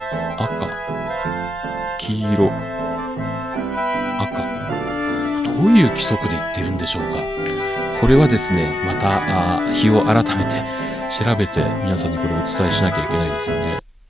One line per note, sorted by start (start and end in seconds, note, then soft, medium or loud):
0.00 0.47 C5 medium
0.00 0.38 E5 medium
0.00 0.28 A5 medium
0.11 0.28 E2 medium
0.11 0.28 E3 medium
0.11 0.28 A3 medium
0.11 0.28 C4 medium
0.11 0.28 A4 medium
0.29 0.34 G5 medium
0.40 0.94 G#4 medium
0.40 0.70 B4 medium
0.40 0.69 E5 medium
0.49 0.65 E2 medium
0.49 0.66 E3 medium
0.49 0.66 G#3 soft
0.49 0.66 B3 soft
0.49 0.66 G#4 soft
0.68 1.23 B4 medium
0.68 1.23 E5 medium
0.68 1.07 G#5 medium
0.87 1.04 B1 soft
0.87 1.04 B2 soft
0.87 1.03 E3 soft
0.87 1.04 G#3 soft
0.87 1.04 B3 soft
0.87 1.04 G#4 soft
1.06 2.00 C5 medium
1.06 2.00 F5 medium
1.06 1.98 A5 loud
1.25 1.41 F2 medium
1.25 1.41 F3 medium
1.25 1.41 A3 medium
1.25 1.41 C4 medium
1.25 1.41 A4 medium
1.63 1.80 C2 medium
1.63 1.80 C3 soft
1.63 1.80 F3 soft
1.63 1.80 A3 soft
1.63 1.80 C4 soft
1.63 1.80 A4 soft
2.02 2.19 F2 soft
2.02 2.18 F3 soft
2.02 2.19 A3 soft
2.02 2.18 C4 soft
2.02 2.18 A4 soft
2.02 2.12 F5 medium
2.21 2.59 A4 medium
2.21 2.59 C5 medium
2.21 2.57 E5 medium
2.41 2.57 A1 medium
2.41 2.57 A2 medium
2.41 2.57 E3 medium
2.41 2.57 A3 medium
2.41 3.57 C4 medium
2.41 2.57 C4 medium
2.41 2.57 A4 medium
2.58 3.14 A4 medium
2.58 3.14 C5 medium
2.58 2.95 E5 medium
2.78 2.95 E1 soft
2.78 2.95 E2 soft
2.78 2.95 E3 soft
2.78 2.95 A3 soft
2.78 2.95 C4 soft
2.78 2.96 A4 soft
2.98 3.07 D5 medium
3.16 3.33 A1 soft
3.16 3.33 A2 medium
3.16 3.33 E3 soft
3.16 3.34 A3 soft
3.16 3.33 C4 soft
3.16 3.33 A4 soft
3.16 3.54 A4 medium
3.16 3.54 C5 medium
3.16 3.52 E5 medium
3.51 3.72 C2 medium
3.51 3.71 G3 medium
3.51 3.74 G5 medium
3.51 3.56 A5 medium
3.55 3.72 C3 medium
3.55 4.71 B3 medium
3.55 3.72 B3 medium
3.55 3.72 E4 medium
3.55 4.09 B4 medium
3.55 3.75 E5 medium
3.74 4.29 E5 medium
3.74 4.29 G5 medium
3.74 4.28 B5 loud
3.93 4.10 G1 soft
3.93 4.10 G2 medium
3.93 4.10 C3 soft
3.93 4.10 G3 soft
3.93 4.10 B3 soft
3.93 4.10 E4 soft
4.31 4.48 C2 soft
4.31 4.48 C3 medium
4.31 4.48 G3 soft
4.31 4.48 B3 soft
4.31 4.48 E4 soft
4.31 4.69 B4 medium
4.31 4.69 E5 medium
4.31 4.67 G5 medium
4.55 4.61 G#1 soft
4.60 4.65 A1 medium
4.66 4.71 A#1 medium
4.66 4.86 B1 medium
4.66 4.86 B2 medium
4.66 4.86 D3 medium
4.66 4.86 A3 medium
4.66 4.86 B3 medium
4.66 5.85 D4 medium
4.66 4.86 F4 medium
4.66 4.85 F5 loud
4.72 4.88 A4 medium
4.72 4.88 D5 medium
4.87 5.42 A4 medium
4.87 5.42 D5 medium
4.87 5.27 F5 loud
5.07 5.23 F1 medium
5.07 5.24 F2 medium
5.07 5.23 D3 soft
5.07 5.23 A3 soft
5.07 5.24 B3 soft
5.07 5.24 F4 soft
5.24 5.33 E5 medium
5.44 5.61 B1 medium
5.44 5.61 B2 medium
5.44 5.61 D3 soft
5.44 5.61 A3 soft
5.44 5.61 B3 soft
5.44 5.61 F4 soft
5.44 5.53 F5 medium
5.64 6.19 C5 medium
5.64 6.03 E5 medium
5.64 5.99 A5 medium
5.83 5.99 C2 medium
5.83 5.99 C3 medium
5.83 5.99 E3 medium
5.83 5.99 G3 medium
5.83 5.99 C4 medium
5.83 6.20 E4 medium
5.83 6.00 G4 medium
6.02 6.58 E5 medium
6.02 6.38 G#5 medium
6.02 6.38 B5 medium
6.20 6.37 E2 soft
6.20 6.38 E3 soft
6.20 6.38 G#3 soft
6.20 6.37 B3 soft
6.20 6.75 E4 medium
6.20 6.38 G#4 soft
6.40 6.58 G#5 medium
6.59 6.76 B1 soft
6.59 6.76 B2 soft
6.59 6.76 E3 soft
6.59 6.76 G#3 soft
6.59 6.76 B3 soft
6.59 6.76 G#4 soft
6.59 6.69 G#5 medium
6.79 7.35 E5 medium
6.79 7.16 A5 medium
6.98 7.15 C2 medium
6.98 7.15 C3 medium
6.98 7.15 E3 medium
6.98 7.15 B3 medium
6.98 7.15 C4 medium
6.98 7.15 G4 medium
6.98 8.16 G4 loud
7.18 7.27 G5 medium
7.37 7.54 G1 soft
7.37 7.53 G2 soft
7.37 7.53 E3 soft
7.37 7.53 B3 soft
7.37 7.53 C4 soft
7.37 7.54 G4 soft
7.37 7.46 F5 medium
7.57 8.11 B4 medium
7.57 8.11 E5 medium
7.57 7.96 G5 medium
7.76 7.92 C2 soft
7.76 7.92 C3 soft
7.76 7.92 E3 soft
7.76 7.92 B3 soft
7.76 7.92 C4 soft
7.76 7.92 G4 soft
7.94 8.33 D#5 medium
7.94 8.33 F#5 medium
7.94 8.30 A5 medium
8.14 8.30 B1 medium
8.14 8.30 B2 medium
8.14 8.30 D#3 medium
8.14 8.30 A3 medium
8.14 8.30 B3 medium
8.14 9.28 F#4 loud
8.14 8.30 F#4 medium
8.33 8.71 D#5 medium
8.33 8.71 F#5 medium
8.33 8.68 A5 medium
8.50 8.67 F#1 medium
8.50 8.67 F#2 medium
8.50 8.67 D#3 soft
8.50 8.67 A3 soft
8.50 8.67 B3 soft
8.50 8.67 F#4 soft
8.71 9.24 D#5 medium
8.71 9.24 F#5 medium
8.71 9.06 A5 medium
8.90 9.05 B1 medium
8.90 9.06 B2 medium
8.90 9.06 D#3 soft
8.90 9.05 A3 soft
8.90 9.05 B3 soft
8.90 9.06 F#4 soft
9.10 9.18 C#2 soft
9.10 9.63 D5 medium
9.10 9.46 G#5 medium
9.10 9.48 B5 loud
9.18 9.23 D2 medium
9.18 9.27 D#2 medium
9.26 9.43 E2 medium
9.26 9.43 D3 medium
9.26 9.43 E3 medium
9.26 9.43 G#3 medium
9.26 9.43 B3 medium
9.26 10.42 D4 loud
9.26 9.43 E4 medium
9.48 9.52 G#5 medium
9.58 10.10 G#4 medium
9.58 10.10 B4 medium
9.58 10.01 E5 medium
9.66 9.81 B1 medium
9.66 9.82 B2 medium
9.66 9.81 D3 soft
9.66 9.81 G#3 soft
9.66 9.81 B3 soft
9.66 9.82 E4 medium
10.02 10.19 E2 soft
10.02 10.18 D3 soft
10.02 10.19 E3 medium
10.02 10.19 G#3 soft
10.02 10.19 B3 soft
10.02 10.19 E4 soft
10.02 10.12 G#5 medium
10.24 10.99 C5 medium
10.24 11.00 E5 medium
10.24 11.34 A5 medium
10.39 10.56 A1 medium
10.39 10.56 A2 medium
10.39 10.56 C3 medium
10.39 10.56 G3 medium
10.39 10.56 A3 medium
10.39 11.19 C4 medium
10.39 10.56 E4 medium
10.78 10.95 E1 soft
10.78 10.95 E2 soft
10.78 10.95 C3 soft
10.78 10.95 G3 soft
10.78 10.95 A3 soft
10.78 10.95 E4 soft
11.01 11.38 C5 medium
11.01 11.38 E5 medium
11.01 11.36 G5 medium
11.17 11.34 A1 soft
11.17 11.35 A2 soft
11.17 11.34 C3 soft
11.17 11.34 G3 soft
11.17 11.34 A3 soft
11.17 11.55 E4 medium
11.17 11.35 E4 soft
11.39 11.92 C5 medium
11.39 11.92 E5 medium
11.39 11.74 A5 medium
11.56 11.73 A1 medium
11.56 11.73 A2 medium
11.56 11.73 C3 medium
11.56 11.73 E3 medium
11.56 11.73 A3 medium
11.56 12.71 C4 loud
11.56 11.73 E4 medium
11.80 11.88 G5 medium
11.94 12.11 E1 medium
11.94 12.11 E2 medium
11.94 12.11 C3 soft
11.94 12.11 E3 soft
11.94 12.11 A3 soft
11.94 12.11 E4 medium
11.99 12.06 F5 medium
12.16 12.68 A4 medium
12.16 12.68 C5 medium
12.16 12.51 E5 medium
12.33 12.49 A1 medium
12.33 12.49 A2 medium
12.33 12.49 C3 soft
12.33 12.49 E3 soft
12.33 12.49 A3 soft
12.33 12.50 E4 medium
12.54 12.90 B4 medium
12.54 12.90 E5 medium
12.54 12.89 G#5 medium
12.69 12.87 G#1 medium
12.69 12.86 G#2 medium
12.69 12.86 E3 medium
12.69 12.86 G#3 medium
12.69 12.86 B3 medium
12.69 13.10 E4 loud
12.69 12.87 G#4 medium
12.91 13.43 G#4 medium
12.91 13.43 B4 medium
12.91 13.26 E5 medium
13.08 13.25 G#1 medium
13.08 13.25 G#2 medium
13.08 13.25 E3 soft
13.08 13.25 G#3 soft
13.08 13.25 B3 soft
13.08 13.79 G#4 loud
13.08 13.25 G#4 soft
13.29 13.37 E5 medium
13.46 13.63 G#1 medium
13.46 13.62 G#2 medium
13.46 13.62 E3 soft
13.46 13.62 G#3 soft
13.46 13.63 B3 soft
13.46 13.63 G#4 medium
13.46 13.79 B4 medium
13.46 13.79 E5 medium
13.46 13.79 G#5 medium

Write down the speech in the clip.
赤黄色赤。どういう規則で言ってるんでしょうか？これはですねまたあ日を改めて調べて皆さんにこれお伝えしなきゃいけないですよね。